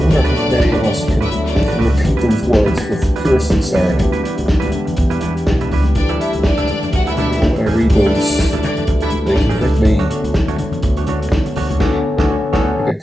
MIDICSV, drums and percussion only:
0, 0, Header, 1, 2, 480
1, 0, Start_track
1, 0, Tempo, 487805
1, 96, Time_signature, 4, 2, 24, 8
1, 12701, End_track
2, 0, Start_track
2, 0, Title_t, "Drums"
2, 8, Note_on_c, 9, 42, 44
2, 105, Note_off_c, 9, 42, 0
2, 105, Note_on_c, 9, 42, 80
2, 107, Note_on_c, 9, 36, 104
2, 203, Note_off_c, 9, 42, 0
2, 205, Note_off_c, 9, 36, 0
2, 243, Note_on_c, 9, 42, 43
2, 341, Note_off_c, 9, 42, 0
2, 357, Note_on_c, 9, 42, 57
2, 455, Note_off_c, 9, 42, 0
2, 491, Note_on_c, 9, 42, 49
2, 589, Note_off_c, 9, 42, 0
2, 589, Note_on_c, 9, 36, 110
2, 591, Note_on_c, 9, 38, 101
2, 688, Note_off_c, 9, 36, 0
2, 690, Note_off_c, 9, 38, 0
2, 713, Note_on_c, 9, 63, 78
2, 729, Note_on_c, 9, 42, 46
2, 811, Note_off_c, 9, 63, 0
2, 823, Note_off_c, 9, 42, 0
2, 823, Note_on_c, 9, 42, 55
2, 823, Note_on_c, 9, 62, 33
2, 823, Note_on_c, 9, 63, 73
2, 922, Note_off_c, 9, 42, 0
2, 922, Note_off_c, 9, 62, 0
2, 922, Note_off_c, 9, 63, 0
2, 961, Note_on_c, 9, 64, 82
2, 966, Note_on_c, 9, 42, 38
2, 1060, Note_off_c, 9, 64, 0
2, 1064, Note_off_c, 9, 42, 0
2, 1065, Note_on_c, 9, 42, 81
2, 1066, Note_on_c, 9, 36, 99
2, 1068, Note_on_c, 9, 62, 37
2, 1163, Note_off_c, 9, 42, 0
2, 1164, Note_off_c, 9, 36, 0
2, 1166, Note_off_c, 9, 62, 0
2, 1200, Note_on_c, 9, 42, 43
2, 1294, Note_off_c, 9, 42, 0
2, 1294, Note_on_c, 9, 42, 59
2, 1309, Note_on_c, 9, 63, 62
2, 1392, Note_off_c, 9, 42, 0
2, 1408, Note_off_c, 9, 63, 0
2, 1439, Note_on_c, 9, 38, 33
2, 1449, Note_on_c, 9, 42, 46
2, 1537, Note_off_c, 9, 38, 0
2, 1537, Note_on_c, 9, 38, 108
2, 1542, Note_on_c, 9, 36, 95
2, 1547, Note_off_c, 9, 42, 0
2, 1635, Note_off_c, 9, 38, 0
2, 1640, Note_off_c, 9, 36, 0
2, 1677, Note_on_c, 9, 42, 47
2, 1685, Note_on_c, 9, 63, 54
2, 1775, Note_off_c, 9, 42, 0
2, 1784, Note_off_c, 9, 63, 0
2, 1784, Note_on_c, 9, 46, 67
2, 1788, Note_on_c, 9, 62, 30
2, 1788, Note_on_c, 9, 64, 69
2, 1882, Note_off_c, 9, 46, 0
2, 1887, Note_off_c, 9, 62, 0
2, 1887, Note_off_c, 9, 64, 0
2, 1916, Note_on_c, 9, 63, 76
2, 1921, Note_on_c, 9, 42, 43
2, 2015, Note_off_c, 9, 42, 0
2, 2015, Note_off_c, 9, 63, 0
2, 2015, Note_on_c, 9, 42, 72
2, 2017, Note_on_c, 9, 36, 101
2, 2027, Note_on_c, 9, 62, 27
2, 2113, Note_off_c, 9, 42, 0
2, 2116, Note_off_c, 9, 36, 0
2, 2126, Note_off_c, 9, 62, 0
2, 2152, Note_on_c, 9, 42, 43
2, 2251, Note_off_c, 9, 42, 0
2, 2265, Note_on_c, 9, 62, 34
2, 2268, Note_on_c, 9, 42, 63
2, 2363, Note_off_c, 9, 62, 0
2, 2367, Note_off_c, 9, 42, 0
2, 2390, Note_on_c, 9, 42, 46
2, 2489, Note_off_c, 9, 42, 0
2, 2491, Note_on_c, 9, 38, 114
2, 2500, Note_on_c, 9, 36, 93
2, 2589, Note_off_c, 9, 38, 0
2, 2598, Note_off_c, 9, 36, 0
2, 2632, Note_on_c, 9, 42, 49
2, 2633, Note_on_c, 9, 63, 81
2, 2731, Note_off_c, 9, 42, 0
2, 2732, Note_off_c, 9, 63, 0
2, 2734, Note_on_c, 9, 42, 60
2, 2749, Note_on_c, 9, 63, 66
2, 2833, Note_off_c, 9, 42, 0
2, 2847, Note_off_c, 9, 63, 0
2, 2872, Note_on_c, 9, 42, 37
2, 2879, Note_on_c, 9, 64, 81
2, 2970, Note_off_c, 9, 42, 0
2, 2971, Note_on_c, 9, 42, 77
2, 2977, Note_off_c, 9, 64, 0
2, 2978, Note_on_c, 9, 36, 102
2, 2989, Note_on_c, 9, 62, 38
2, 3069, Note_off_c, 9, 42, 0
2, 3077, Note_off_c, 9, 36, 0
2, 3087, Note_off_c, 9, 62, 0
2, 3110, Note_on_c, 9, 42, 49
2, 3198, Note_off_c, 9, 42, 0
2, 3198, Note_on_c, 9, 42, 62
2, 3237, Note_on_c, 9, 63, 68
2, 3297, Note_off_c, 9, 42, 0
2, 3335, Note_off_c, 9, 63, 0
2, 3356, Note_on_c, 9, 42, 46
2, 3446, Note_on_c, 9, 38, 115
2, 3454, Note_off_c, 9, 42, 0
2, 3458, Note_on_c, 9, 36, 97
2, 3468, Note_on_c, 9, 62, 37
2, 3544, Note_off_c, 9, 38, 0
2, 3556, Note_off_c, 9, 36, 0
2, 3567, Note_off_c, 9, 62, 0
2, 3586, Note_on_c, 9, 42, 45
2, 3607, Note_on_c, 9, 63, 57
2, 3684, Note_off_c, 9, 42, 0
2, 3697, Note_on_c, 9, 46, 67
2, 3704, Note_on_c, 9, 62, 33
2, 3704, Note_on_c, 9, 64, 75
2, 3705, Note_off_c, 9, 63, 0
2, 3795, Note_off_c, 9, 46, 0
2, 3803, Note_off_c, 9, 62, 0
2, 3803, Note_off_c, 9, 64, 0
2, 3833, Note_on_c, 9, 42, 38
2, 3842, Note_on_c, 9, 63, 72
2, 3927, Note_off_c, 9, 42, 0
2, 3927, Note_on_c, 9, 42, 78
2, 3937, Note_on_c, 9, 36, 104
2, 3940, Note_off_c, 9, 63, 0
2, 3947, Note_on_c, 9, 62, 29
2, 4025, Note_off_c, 9, 42, 0
2, 4036, Note_off_c, 9, 36, 0
2, 4046, Note_off_c, 9, 62, 0
2, 4065, Note_on_c, 9, 42, 47
2, 4163, Note_off_c, 9, 42, 0
2, 4183, Note_on_c, 9, 62, 30
2, 4185, Note_on_c, 9, 42, 64
2, 4281, Note_off_c, 9, 62, 0
2, 4283, Note_off_c, 9, 42, 0
2, 4307, Note_on_c, 9, 42, 52
2, 4406, Note_off_c, 9, 42, 0
2, 4410, Note_on_c, 9, 38, 116
2, 4420, Note_on_c, 9, 36, 112
2, 4509, Note_off_c, 9, 38, 0
2, 4518, Note_off_c, 9, 36, 0
2, 4543, Note_on_c, 9, 42, 48
2, 4553, Note_on_c, 9, 63, 82
2, 4641, Note_off_c, 9, 42, 0
2, 4642, Note_on_c, 9, 42, 57
2, 4651, Note_off_c, 9, 63, 0
2, 4668, Note_on_c, 9, 63, 66
2, 4741, Note_off_c, 9, 42, 0
2, 4766, Note_off_c, 9, 63, 0
2, 4794, Note_on_c, 9, 42, 38
2, 4804, Note_on_c, 9, 64, 80
2, 4886, Note_off_c, 9, 42, 0
2, 4886, Note_on_c, 9, 42, 77
2, 4901, Note_on_c, 9, 36, 96
2, 4903, Note_off_c, 9, 64, 0
2, 4984, Note_off_c, 9, 42, 0
2, 4999, Note_off_c, 9, 36, 0
2, 5028, Note_on_c, 9, 42, 48
2, 5125, Note_off_c, 9, 42, 0
2, 5125, Note_on_c, 9, 42, 64
2, 5146, Note_on_c, 9, 62, 31
2, 5146, Note_on_c, 9, 63, 61
2, 5223, Note_off_c, 9, 42, 0
2, 5245, Note_off_c, 9, 62, 0
2, 5245, Note_off_c, 9, 63, 0
2, 5284, Note_on_c, 9, 42, 50
2, 5380, Note_on_c, 9, 38, 107
2, 5382, Note_off_c, 9, 42, 0
2, 5383, Note_on_c, 9, 36, 100
2, 5384, Note_on_c, 9, 62, 32
2, 5478, Note_off_c, 9, 38, 0
2, 5482, Note_off_c, 9, 36, 0
2, 5482, Note_off_c, 9, 62, 0
2, 5518, Note_on_c, 9, 42, 44
2, 5520, Note_on_c, 9, 63, 55
2, 5617, Note_off_c, 9, 42, 0
2, 5619, Note_off_c, 9, 63, 0
2, 5621, Note_on_c, 9, 64, 68
2, 5622, Note_on_c, 9, 46, 60
2, 5719, Note_off_c, 9, 64, 0
2, 5721, Note_off_c, 9, 46, 0
2, 5752, Note_on_c, 9, 63, 75
2, 5763, Note_on_c, 9, 42, 40
2, 5851, Note_off_c, 9, 63, 0
2, 5856, Note_off_c, 9, 42, 0
2, 5856, Note_on_c, 9, 42, 76
2, 5862, Note_on_c, 9, 36, 106
2, 5954, Note_off_c, 9, 42, 0
2, 5961, Note_off_c, 9, 36, 0
2, 5990, Note_on_c, 9, 42, 39
2, 6089, Note_off_c, 9, 42, 0
2, 6104, Note_on_c, 9, 62, 34
2, 6109, Note_on_c, 9, 42, 68
2, 6203, Note_off_c, 9, 62, 0
2, 6208, Note_off_c, 9, 42, 0
2, 6230, Note_on_c, 9, 42, 44
2, 6328, Note_off_c, 9, 42, 0
2, 6332, Note_on_c, 9, 38, 112
2, 6341, Note_on_c, 9, 36, 106
2, 6430, Note_off_c, 9, 38, 0
2, 6440, Note_off_c, 9, 36, 0
2, 6469, Note_on_c, 9, 42, 48
2, 6478, Note_on_c, 9, 63, 75
2, 6567, Note_off_c, 9, 42, 0
2, 6569, Note_on_c, 9, 42, 57
2, 6576, Note_off_c, 9, 63, 0
2, 6587, Note_on_c, 9, 62, 31
2, 6587, Note_on_c, 9, 63, 68
2, 6667, Note_off_c, 9, 42, 0
2, 6685, Note_off_c, 9, 62, 0
2, 6685, Note_off_c, 9, 63, 0
2, 6719, Note_on_c, 9, 42, 37
2, 6720, Note_on_c, 9, 64, 78
2, 6816, Note_off_c, 9, 42, 0
2, 6816, Note_on_c, 9, 42, 78
2, 6818, Note_off_c, 9, 64, 0
2, 6823, Note_on_c, 9, 36, 96
2, 6914, Note_off_c, 9, 42, 0
2, 6921, Note_off_c, 9, 36, 0
2, 6955, Note_on_c, 9, 42, 46
2, 7051, Note_off_c, 9, 42, 0
2, 7051, Note_on_c, 9, 42, 56
2, 7064, Note_on_c, 9, 62, 28
2, 7064, Note_on_c, 9, 63, 63
2, 7150, Note_off_c, 9, 42, 0
2, 7163, Note_off_c, 9, 62, 0
2, 7163, Note_off_c, 9, 63, 0
2, 7197, Note_on_c, 9, 38, 34
2, 7207, Note_on_c, 9, 42, 51
2, 7296, Note_off_c, 9, 38, 0
2, 7300, Note_on_c, 9, 38, 109
2, 7303, Note_on_c, 9, 36, 109
2, 7303, Note_on_c, 9, 62, 37
2, 7306, Note_off_c, 9, 42, 0
2, 7399, Note_off_c, 9, 38, 0
2, 7401, Note_off_c, 9, 36, 0
2, 7401, Note_off_c, 9, 62, 0
2, 7439, Note_on_c, 9, 42, 42
2, 7439, Note_on_c, 9, 63, 55
2, 7538, Note_off_c, 9, 42, 0
2, 7538, Note_off_c, 9, 63, 0
2, 7539, Note_on_c, 9, 46, 61
2, 7544, Note_on_c, 9, 62, 33
2, 7544, Note_on_c, 9, 64, 68
2, 7637, Note_off_c, 9, 46, 0
2, 7643, Note_off_c, 9, 62, 0
2, 7643, Note_off_c, 9, 64, 0
2, 7678, Note_on_c, 9, 42, 41
2, 7685, Note_on_c, 9, 63, 71
2, 7771, Note_off_c, 9, 42, 0
2, 7771, Note_on_c, 9, 42, 85
2, 7778, Note_on_c, 9, 36, 110
2, 7783, Note_off_c, 9, 63, 0
2, 7788, Note_on_c, 9, 62, 29
2, 7870, Note_off_c, 9, 42, 0
2, 7876, Note_off_c, 9, 36, 0
2, 7886, Note_off_c, 9, 62, 0
2, 7904, Note_on_c, 9, 42, 41
2, 8002, Note_off_c, 9, 42, 0
2, 8018, Note_on_c, 9, 42, 60
2, 8025, Note_on_c, 9, 62, 30
2, 8116, Note_off_c, 9, 42, 0
2, 8124, Note_off_c, 9, 62, 0
2, 8147, Note_on_c, 9, 42, 42
2, 8246, Note_off_c, 9, 42, 0
2, 8253, Note_on_c, 9, 38, 96
2, 8260, Note_on_c, 9, 36, 110
2, 8352, Note_off_c, 9, 38, 0
2, 8359, Note_off_c, 9, 36, 0
2, 8389, Note_on_c, 9, 42, 52
2, 8395, Note_on_c, 9, 63, 77
2, 8487, Note_off_c, 9, 42, 0
2, 8491, Note_on_c, 9, 42, 59
2, 8494, Note_off_c, 9, 63, 0
2, 8510, Note_on_c, 9, 62, 35
2, 8510, Note_on_c, 9, 63, 66
2, 8589, Note_off_c, 9, 42, 0
2, 8608, Note_off_c, 9, 62, 0
2, 8608, Note_off_c, 9, 63, 0
2, 8627, Note_on_c, 9, 42, 40
2, 8644, Note_on_c, 9, 64, 79
2, 8726, Note_off_c, 9, 42, 0
2, 8730, Note_on_c, 9, 42, 70
2, 8738, Note_on_c, 9, 36, 105
2, 8742, Note_off_c, 9, 64, 0
2, 8828, Note_off_c, 9, 42, 0
2, 8836, Note_off_c, 9, 36, 0
2, 8861, Note_on_c, 9, 42, 48
2, 8957, Note_off_c, 9, 42, 0
2, 8957, Note_on_c, 9, 42, 61
2, 8979, Note_on_c, 9, 62, 32
2, 8979, Note_on_c, 9, 63, 63
2, 9055, Note_off_c, 9, 42, 0
2, 9077, Note_off_c, 9, 62, 0
2, 9077, Note_off_c, 9, 63, 0
2, 9107, Note_on_c, 9, 38, 34
2, 9117, Note_on_c, 9, 42, 45
2, 9205, Note_off_c, 9, 38, 0
2, 9208, Note_on_c, 9, 38, 115
2, 9215, Note_off_c, 9, 42, 0
2, 9216, Note_on_c, 9, 36, 96
2, 9307, Note_off_c, 9, 38, 0
2, 9315, Note_off_c, 9, 36, 0
2, 9350, Note_on_c, 9, 42, 43
2, 9352, Note_on_c, 9, 63, 57
2, 9448, Note_off_c, 9, 42, 0
2, 9450, Note_off_c, 9, 63, 0
2, 9455, Note_on_c, 9, 46, 60
2, 9461, Note_on_c, 9, 64, 72
2, 9553, Note_off_c, 9, 46, 0
2, 9560, Note_off_c, 9, 64, 0
2, 9594, Note_on_c, 9, 63, 79
2, 9601, Note_on_c, 9, 42, 44
2, 9692, Note_off_c, 9, 63, 0
2, 9693, Note_off_c, 9, 42, 0
2, 9693, Note_on_c, 9, 42, 86
2, 9697, Note_on_c, 9, 36, 111
2, 9791, Note_off_c, 9, 42, 0
2, 9795, Note_off_c, 9, 36, 0
2, 9831, Note_on_c, 9, 42, 39
2, 9930, Note_off_c, 9, 42, 0
2, 9936, Note_on_c, 9, 62, 32
2, 9944, Note_on_c, 9, 42, 66
2, 10035, Note_off_c, 9, 62, 0
2, 10043, Note_off_c, 9, 42, 0
2, 10080, Note_on_c, 9, 42, 48
2, 10176, Note_on_c, 9, 38, 104
2, 10178, Note_off_c, 9, 42, 0
2, 10181, Note_on_c, 9, 36, 104
2, 10181, Note_on_c, 9, 62, 34
2, 10275, Note_off_c, 9, 38, 0
2, 10279, Note_off_c, 9, 36, 0
2, 10280, Note_off_c, 9, 62, 0
2, 10307, Note_on_c, 9, 63, 79
2, 10316, Note_on_c, 9, 42, 47
2, 10405, Note_off_c, 9, 63, 0
2, 10415, Note_off_c, 9, 42, 0
2, 10415, Note_on_c, 9, 42, 54
2, 10421, Note_on_c, 9, 62, 33
2, 10421, Note_on_c, 9, 63, 63
2, 10514, Note_off_c, 9, 42, 0
2, 10519, Note_off_c, 9, 62, 0
2, 10519, Note_off_c, 9, 63, 0
2, 10546, Note_on_c, 9, 64, 84
2, 10556, Note_on_c, 9, 42, 38
2, 10645, Note_off_c, 9, 64, 0
2, 10652, Note_off_c, 9, 42, 0
2, 10652, Note_on_c, 9, 42, 77
2, 10657, Note_on_c, 9, 62, 34
2, 10660, Note_on_c, 9, 36, 100
2, 10750, Note_off_c, 9, 42, 0
2, 10756, Note_off_c, 9, 62, 0
2, 10758, Note_off_c, 9, 36, 0
2, 10791, Note_on_c, 9, 42, 50
2, 10889, Note_off_c, 9, 42, 0
2, 10889, Note_on_c, 9, 42, 61
2, 10902, Note_on_c, 9, 62, 30
2, 10902, Note_on_c, 9, 63, 62
2, 10988, Note_off_c, 9, 42, 0
2, 11000, Note_off_c, 9, 62, 0
2, 11000, Note_off_c, 9, 63, 0
2, 11045, Note_on_c, 9, 42, 47
2, 11137, Note_on_c, 9, 38, 109
2, 11139, Note_on_c, 9, 36, 103
2, 11143, Note_off_c, 9, 42, 0
2, 11235, Note_off_c, 9, 38, 0
2, 11238, Note_off_c, 9, 36, 0
2, 11275, Note_on_c, 9, 42, 42
2, 11279, Note_on_c, 9, 63, 56
2, 11372, Note_on_c, 9, 46, 65
2, 11373, Note_off_c, 9, 42, 0
2, 11378, Note_off_c, 9, 63, 0
2, 11384, Note_on_c, 9, 62, 31
2, 11384, Note_on_c, 9, 64, 74
2, 11471, Note_off_c, 9, 46, 0
2, 11482, Note_off_c, 9, 62, 0
2, 11482, Note_off_c, 9, 64, 0
2, 11518, Note_on_c, 9, 42, 43
2, 11518, Note_on_c, 9, 63, 80
2, 11611, Note_on_c, 9, 49, 74
2, 11613, Note_on_c, 9, 38, 93
2, 11615, Note_on_c, 9, 36, 99
2, 11616, Note_off_c, 9, 42, 0
2, 11616, Note_off_c, 9, 63, 0
2, 11709, Note_off_c, 9, 49, 0
2, 11711, Note_off_c, 9, 38, 0
2, 11713, Note_off_c, 9, 36, 0
2, 11990, Note_on_c, 9, 36, 99
2, 11991, Note_on_c, 9, 38, 95
2, 12088, Note_off_c, 9, 36, 0
2, 12090, Note_off_c, 9, 38, 0
2, 12334, Note_on_c, 9, 36, 102
2, 12335, Note_on_c, 9, 38, 102
2, 12432, Note_off_c, 9, 36, 0
2, 12434, Note_off_c, 9, 38, 0
2, 12701, End_track
0, 0, End_of_file